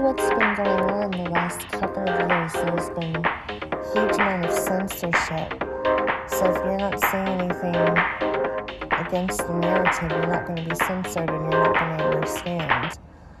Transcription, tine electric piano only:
0.00 0.15 G#3 medium
0.00 0.15 C4 medium
0.00 0.15 D#4 medium
0.00 0.15 G4 medium
0.00 0.16 C5 medium
0.17 0.36 G#3 medium
0.17 0.36 C4 medium
0.17 0.36 D#4 medium
0.17 0.37 G4 medium
0.17 0.37 C5 medium
0.65 0.86 G#3 medium
0.65 0.86 C4 medium
0.65 0.86 D#4 medium
0.65 0.86 G4 medium
0.65 0.86 C5 medium
0.89 1.01 G#3 medium
0.89 1.01 C4 medium
0.89 1.01 D#4 medium
0.89 1.01 G4 medium
0.89 1.02 C5 medium
1.83 2.04 G#3 medium
1.83 2.04 D#4 medium
1.83 2.04 F4 medium
1.83 2.04 G4 medium
1.83 2.05 C5 medium
2.07 2.25 G#3 medium
2.07 2.25 D#4 medium
2.07 2.26 F4 medium
2.07 2.26 G4 medium
2.07 2.26 C5 medium
2.54 2.75 G#3 medium
2.54 2.75 D#4 medium
2.54 2.75 F4 medium
2.54 2.75 G4 medium
2.54 2.75 C5 medium
2.78 2.90 G#3 medium
2.78 2.90 D#4 medium
2.78 2.90 F4 medium
2.78 2.90 G4 medium
2.78 2.91 C5 medium
3.72 3.93 G#3 medium
3.72 3.93 D#4 medium
3.72 3.93 F4 medium
3.72 3.93 G4 medium
3.72 3.94 C5 medium
3.96 4.14 G#3 medium
3.96 4.15 D#4 medium
3.96 4.15 F4 medium
3.96 4.15 G4 medium
3.96 4.15 C5 medium
4.43 4.64 G#3 medium
4.43 4.64 D#4 medium
4.43 4.64 F4 medium
4.43 4.64 G4 medium
4.43 4.65 C5 medium
4.67 4.79 G#3 medium
4.67 4.79 D#4 medium
4.67 4.79 F4 medium
4.67 4.79 G4 medium
4.67 4.79 C5 medium
5.61 5.82 G#3 medium
5.61 5.82 C4 medium
5.61 5.82 D#4 medium
5.61 5.82 G4 medium
5.61 5.82 C5 medium
5.84 6.03 G#3 medium
5.84 6.03 C4 medium
5.84 6.03 D#4 medium
5.84 6.04 G4 medium
5.84 6.04 C5 medium
6.31 6.53 G#3 medium
6.31 6.53 C4 medium
6.31 6.53 D#4 medium
6.31 6.53 G4 medium
6.31 6.53 C5 medium
6.55 6.68 G#3 medium
6.55 6.68 C4 medium
6.55 6.68 D#4 medium
6.55 6.68 G4 medium
6.55 6.68 C5 medium
7.50 7.71 G#3 medium
7.50 7.71 C4 medium
7.50 7.71 D#4 medium
7.50 7.71 G4 medium
7.50 7.71 C5 medium
7.73 7.92 G#3 medium
7.73 7.92 C4 medium
7.73 7.92 D#4 medium
7.73 7.92 G4 medium
7.73 7.93 C5 medium
8.20 8.42 G#3 medium
8.20 8.42 C4 medium
8.20 8.42 D#4 medium
8.20 8.42 G4 medium
8.20 8.42 C5 medium
8.44 8.57 G#3 medium
8.44 8.57 C4 medium
8.44 8.57 D#4 medium
8.44 8.57 G4 medium
8.44 8.57 C5 medium
9.38 9.60 G#3 medium
9.38 9.60 D#4 medium
9.38 9.60 F4 medium
9.38 9.60 G4 medium
9.38 9.60 C5 medium
9.63 9.81 G#3 medium
9.63 9.81 D#4 medium
9.63 9.82 F4 medium
9.63 9.82 G4 medium
9.63 9.82 C5 medium
10.10 10.31 G#3 medium
10.10 10.31 D#4 medium
10.10 10.31 F4 medium
10.10 10.31 G4 medium
10.10 10.31 C5 medium
10.33 10.46 G#3 medium
10.33 10.46 D#4 medium
10.33 10.46 F4 medium
10.33 10.46 G4 medium
10.33 10.46 C5 medium
11.28 11.49 G#3 medium
11.28 11.49 D#4 medium
11.28 11.49 F4 medium
11.28 11.49 G4 medium
11.28 11.49 C5 medium
11.52 11.70 G#3 medium
11.52 11.71 D#4 medium
11.52 11.71 F4 medium
11.52 11.71 G4 medium
11.52 11.71 C5 medium
11.99 12.20 G#3 medium
11.99 12.20 D#4 medium
11.99 12.20 F4 medium
11.99 12.20 G4 medium
11.99 12.20 C5 medium
12.22 12.35 G#3 medium
12.22 12.35 D#4 medium
12.22 12.35 F4 medium
12.22 12.35 G4 medium
12.22 12.35 C5 medium

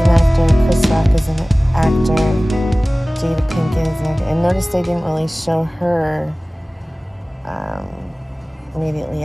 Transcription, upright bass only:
0.00 0.14 A1 medium
0.16 0.80 E1 loud
0.84 1.16 G#1 loud
1.17 1.49 F1 medium
1.51 2.14 E1 loud
2.17 2.81 G#1 medium
2.83 3.47 B1 medium
3.51 4.14 B1 medium
4.17 4.81 G#1 loud
4.84 5.47 C#2 medium
5.50 6.14 D#2 medium
6.17 6.51 B1 medium
6.51 6.83 A1 medium

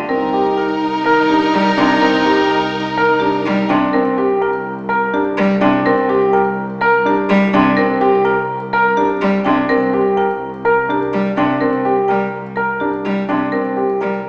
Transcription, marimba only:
0.00 0.17 G5 medium
0.09 0.40 A#4 medium
0.58 0.89 G5 medium
1.04 1.36 A#4 medium
1.29 1.61 G4 medium
1.78 2.09 G5 medium
2.02 2.33 A#4 medium
2.50 2.81 G5 medium
2.98 3.29 A#4 medium
3.20 3.52 G4 medium
3.69 4.00 G5 medium
3.93 4.25 A#4 medium
4.42 4.73 G5 medium
4.90 5.21 A#4 medium
5.14 5.45 G4 medium
5.61 5.93 G5 medium
5.86 6.17 A#4 medium
6.33 6.65 G5 medium
6.81 7.12 A#4 medium
7.06 7.37 G4 medium
7.55 7.85 G5 medium
7.77 8.08 A#4 medium
8.25 8.57 G5 medium
8.73 9.05 A#4 medium
8.97 9.29 G4 medium
9.45 9.76 G5 medium
9.69 10.01 A#4 medium
10.17 10.49 G5 medium
10.65 10.97 A#4 medium
10.90 11.21 G4 medium
11.38 11.69 G5 medium
11.61 11.92 A#4 medium
12.08 12.40 G5 medium
12.56 12.88 A#4 medium
12.80 13.12 G4 medium
13.29 13.60 G5 soft
13.52 13.84 A#4 medium
14.01 14.29 G5 soft

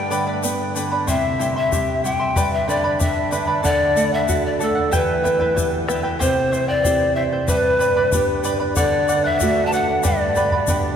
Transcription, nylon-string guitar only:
0.00 1.04 G2 medium
0.11 0.43 D3 medium
0.44 0.75 B3 medium
0.75 1.07 D3 medium
1.08 2.32 C3 medium
1.40 1.71 G3 medium
1.72 2.03 G4 medium
2.05 2.36 G3 medium
2.37 3.61 G2 medium
2.68 2.99 D3 medium
3.01 3.32 D4 medium
3.32 3.63 D3 medium
3.64 4.88 D3 medium
3.96 4.27 A3 medium
4.29 4.60 F#4 medium
4.61 4.92 A3 medium
4.93 6.17 E3 medium
5.25 5.56 B3 medium
5.57 5.88 G4 medium
5.89 6.20 B3 medium
6.20 7.45 C3 medium
6.85 7.47 C4 soft
6.85 7.47 E4 soft
6.85 7.48 G4 medium
7.50 8.74 G2 medium
8.14 8.76 B3 medium
8.14 8.75 D4 soft
8.14 8.76 G4 medium
8.79 10.02 D3 medium
9.42 10.03 A3 medium
9.42 10.03 D4 soft
9.42 10.04 F#4 medium
10.05 10.96 G2 medium
10.69 10.96 B3 soft
10.69 10.96 D4 soft
10.69 10.96 G4 medium

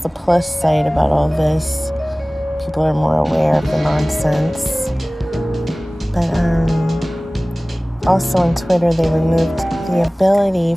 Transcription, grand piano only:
0.91 3.58 G#3 medium
0.91 3.59 A#3 soft
0.95 3.61 D#4 soft
0.95 3.62 F4 medium
3.63 3.91 G#3 medium
3.63 3.91 A#3 medium
3.63 3.92 D#4 medium
3.63 3.93 F4 medium
3.96 5.00 G#3 medium
3.96 5.01 A#3 medium
3.96 5.01 D#4 medium
3.96 5.02 G#4 medium
5.32 6.12 G#3 medium
5.32 6.12 A#3 medium
5.32 6.13 D#4 medium
5.32 6.13 G#4 medium
6.32 6.61 G#3 medium
6.32 6.61 A#3 medium
6.32 6.62 C#4 medium
6.32 6.62 F4 medium
6.66 7.70 G#3 medium
6.66 7.70 A#3 medium
6.66 7.71 C#4 medium
6.66 7.71 G#4 medium
8.02 8.81 G#3 medium
8.02 8.82 A#3 medium
8.02 8.83 C#4 medium
8.02 8.83 F4 medium
9.03 9.31 G3 medium
9.03 9.31 A#3 medium
9.03 9.32 C#4 medium
9.03 9.32 E4 medium
9.36 10.08 G3 medium
9.36 10.08 A#3 medium
9.36 10.08 C#4 medium
9.36 9.46 D#4 medium
9.46 10.08 E4 medium

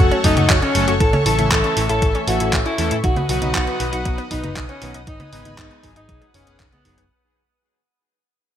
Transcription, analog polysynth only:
0.00 0.21 F#3 medium
0.00 0.21 A3 medium
0.00 0.21 C#4 medium
0.00 0.21 A4 medium
0.24 0.54 F#3 medium
0.24 0.54 A3 medium
0.24 0.54 C#4 medium
0.24 0.54 A4 loud
0.75 0.94 F#3 loud
0.75 0.94 A3 medium
0.75 0.94 C#4 medium
0.75 0.94 A4 loud
1.26 1.74 E3 medium
1.26 1.74 A3 medium
1.26 1.74 C#4 medium
1.26 1.74 A4 loud
1.77 2.25 E3 medium
1.77 2.25 A3 medium
1.77 2.25 C#4 medium
1.77 2.25 A4 medium
2.28 2.58 E3 medium
2.28 2.58 A3 medium
2.28 2.58 C#4 medium
2.28 2.58 A4 loud
2.78 2.97 E3 loud
2.78 2.97 A3 medium
2.78 2.97 C#4 medium
2.78 2.97 A4 loud
3.29 3.77 F#3 medium
3.29 3.77 B3 medium
3.29 3.77 D#4 medium
3.29 3.77 B4 loud
3.80 4.28 F#3 medium
3.80 4.28 B3 medium
3.80 4.28 D#4 medium
3.80 4.28 B4 medium
4.31 4.61 F#3 medium
4.31 4.61 B3 medium
4.31 4.61 D#4 medium
4.31 4.61 B4 loud
4.82 5.01 F#3 loud
4.82 5.01 B3 medium
4.82 5.01 D#4 medium
4.82 5.01 B4 loud
5.33 5.80 G#3 medium
5.33 5.80 B3 medium
5.33 5.80 D#4 medium
5.33 5.80 B4 loud
5.84 6.31 F#3 medium
5.84 6.31 B3 medium
5.84 6.31 D#4 medium
5.84 6.31 G#4 medium
6.34 6.65 F#3 medium
6.34 6.65 B3 medium
6.34 6.65 D#4 medium
6.34 6.65 G#4 loud
6.85 7.04 F#3 loud
6.85 7.04 B3 medium
6.85 7.04 D#4 medium
6.85 7.04 G#4 loud

